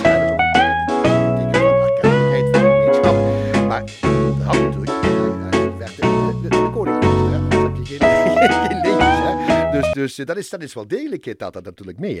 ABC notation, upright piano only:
X:1
M:4/4
L:1/8
Q:"Swing" 1/4=121
K:E
V:1 name="Upright piano"
z3 [B,CEG]3 z2 | z3 [B,C^EG]3 z2 | z3 [CEFA]3 z2 | z3 [B,DFA]3 z2 |
[B,DEG] z2 [B,DEB]3 z2 |]